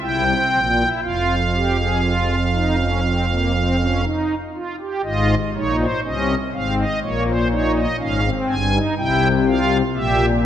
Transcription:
0.02 0.34 C2 medium
0.02 0.34 C3 medium
0.02 0.24 E4 medium
0.02 0.89 G5 medium
0.28 0.59 C4 medium
0.52 0.84 A#1 medium
0.52 0.84 A#2 medium
0.79 1.01 E4 medium
1.03 4.05 F1 medium
1.03 4.05 F2 medium
1.03 1.35 F4 medium
1.03 4.05 F5 medium
1.56 1.77 G4 medium
1.79 2.01 G#4 medium
2.04 2.35 F4 medium
2.54 2.76 D#4 medium
2.78 3.00 C#4 medium
3.04 3.25 C4 medium
3.30 3.51 A#3 medium
3.55 3.76 C4 medium
3.80 4.01 C#4 medium
4.03 4.35 D#4 medium
4.54 4.76 F4 medium
4.80 5.01 G4 medium
5.04 5.35 G#1 medium
5.04 5.35 G#2 medium
5.04 5.35 F4 medium
5.04 5.35 D#5 medium
5.55 5.85 A#1 medium
5.55 5.86 A#2 medium
5.55 5.86 D#4 medium
5.55 5.76 C#5 medium
5.79 6.00 C5 medium
6.04 6.35 C2 medium
6.04 6.34 C3 medium
6.04 6.35 C#4 medium
6.04 6.35 D#5 medium
6.54 6.84 G#1 medium
6.54 6.84 G#2 medium
6.54 6.84 C4 medium
6.54 6.75 F5 medium
6.79 6.99 D#5 medium
7.02 7.86 A#1 medium
7.02 7.86 A#2 medium
7.02 7.33 A#3 medium
7.02 7.23 C#5 medium
7.28 7.48 C5 medium
7.50 7.81 D#4 medium
7.50 7.72 C#5 medium
7.76 7.96 D#5 medium
7.99 8.30 G#1 medium
7.99 8.30 G#2 medium
7.99 8.20 C#4 medium
7.99 8.30 F5 medium
8.24 8.55 C4 medium
8.48 8.79 G1 medium
8.48 8.79 G2 medium
8.48 8.79 G#5 medium
8.73 8.95 D#4 medium
8.97 9.82 C2 medium
8.97 9.82 C3 medium
8.97 9.28 E4 medium
8.97 9.28 G5 medium
9.47 9.77 F4 medium
9.47 9.77 F5 medium
9.95 10.45 A#1 medium
9.95 10.45 A#2 medium
9.95 10.26 G4 medium
9.95 10.25 E5 medium

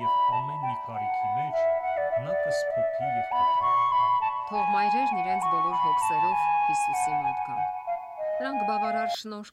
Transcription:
0.02 0.31 B5 medium
0.32 0.39 A5 medium
0.63 0.70 G5 medium
0.94 1.51 F#5 medium
1.52 1.81 E5 medium
1.82 1.99 F#5 medium
1.97 2.11 D5 medium
2.11 2.17 E5 medium
2.26 2.72 D5 medium
2.71 3.00 E5 medium
3.00 3.33 F#5 medium
3.32 3.61 B5 medium
3.62 3.93 C#6 medium
3.92 4.21 B5 medium
4.21 4.28 A5 medium
4.53 5.14 G#5 medium
5.13 5.44 F#5 medium
5.42 5.71 C#6 medium
5.71 6.03 B5 medium
6.02 6.33 A5 medium
6.32 6.95 G#5 medium
6.93 7.23 F#5 medium
7.24 7.31 G#5 medium
7.57 7.64 F#5 medium
7.87 7.94 F5 medium
8.18 8.51 D#5 medium
8.51 8.86 G#5 medium
8.85 9.15 F5 medium

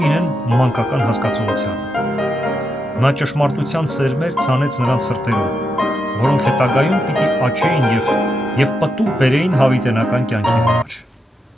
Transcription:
0.02 0.49 G#3 soft
0.02 0.49 C4 soft
0.02 0.49 D#4 soft
0.02 0.49 C#5 medium
0.02 0.51 A#5 medium
0.51 0.99 C1 soft
0.51 0.99 C2 soft
0.51 0.74 C5 medium
0.51 0.75 G#5 medium
0.75 0.99 A#4 medium
0.75 1.00 G5 medium
0.99 1.45 G#3 soft
0.99 1.46 C4 soft
0.99 1.46 D#4 soft
0.99 1.23 G#4 medium
0.99 1.24 F5 medium
1.24 1.47 G4 medium
1.24 1.48 D#5 medium
1.48 1.92 G#3 soft
1.48 1.92 C4 soft
1.48 1.92 D#4 medium
1.48 1.95 C5 medium
1.94 2.44 C#1 soft
1.94 2.44 C#2 medium
1.94 2.18 A#4 medium
1.94 2.19 F5 medium
2.18 2.43 G4 medium
2.18 2.44 D#5 medium
2.43 2.91 A#3 soft
2.43 2.91 C#4 soft
2.43 4.10 A#4 medium
2.43 4.13 F5 medium
2.95 3.38 A#3 soft
2.95 3.38 C#4 soft
3.43 3.88 C#1 soft
3.43 3.88 C#2 medium
3.89 4.35 A#3 soft
3.89 4.35 C#4 soft
4.37 4.83 A#3 soft
4.37 4.83 C#4 soft
4.37 4.77 F5 medium
4.37 4.79 C6 medium
4.81 5.32 A#5 medium
4.81 4.87 C6 medium
4.86 5.32 C#1 medium
4.86 5.32 C#2 medium
4.86 5.30 C#5 medium
5.32 5.77 G3 soft
5.32 5.77 A#3 soft
5.32 5.77 D#4 medium
5.32 5.77 G5 medium
5.32 5.80 C#6 medium
5.78 6.22 G3 soft
5.78 6.22 A#3 soft
5.78 6.23 D#4 soft
5.78 6.22 D#5 medium
5.78 6.25 C6 medium
6.24 6.70 C#1 medium
6.24 6.70 C#2 medium
6.24 6.46 C#5 medium
6.24 6.47 A#5 medium
6.45 6.68 C5 medium
6.45 6.69 G#5 medium
6.68 7.14 G3 soft
6.68 7.14 A#3 soft
6.68 7.14 D#4 medium
6.68 6.92 A#4 medium
6.68 6.93 G5 medium
6.92 7.15 G#4 medium
6.92 7.17 F5 medium
7.16 7.60 G3 soft
7.16 7.60 A#3 soft
7.16 7.60 D#4 medium
7.16 7.60 G4 medium
7.16 7.62 D#5 medium
7.61 8.09 C1 medium
7.61 8.08 C2 medium
7.61 7.84 C5 medium
7.61 7.85 G#5 medium
7.83 8.07 A#4 medium
7.83 8.08 G5 medium
8.06 8.53 G#3 medium
8.06 8.53 C4 medium
8.06 8.53 D#4 medium
8.06 9.71 C5 medium
8.06 9.74 G#5 medium
8.58 9.01 G#3 medium
8.58 9.01 C4 soft
8.58 9.02 D#4 medium
9.06 9.51 C1 medium
9.06 9.51 C2 medium
9.53 9.97 G#3 medium
9.53 9.97 C4 medium
9.53 9.97 D#4 medium
10.01 10.43 G#3 medium
10.01 10.43 C4 medium
10.01 10.43 D#4 medium
10.44 10.82 A#1 medium
10.44 10.82 A#2 medium
10.44 10.67 C#5 medium
10.44 10.68 A#5 loud
10.67 10.82 D#5 medium
10.67 10.82 C6 loud

